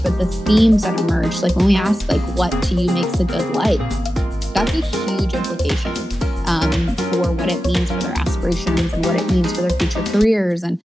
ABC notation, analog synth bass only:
X:1
M:4/4
L:1/16
Q:"Swing 16ths" 1/4=117
K:Fm
V:1 name="Analog synth bass" clef=bass
z F,,, z C,, z F,,, z4 z C,, z3 E,,, | z B,,, z F,,, z B,,, z6 z B,, A,,,2- | A,,, A,,, z E,,, z A,,, z4 z E,, z3 F,,, | z _G,,, z D,, z G,,, z4 z D,, z3 D,, |
z F,,, z C,, z F,,, z4 z C,, z3 E,,, |]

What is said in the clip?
But the themes that emerged, like when we asked, like, what to you makes a good life, that's a huge implication um, for what it means for their aspirations and what it means for their future careers and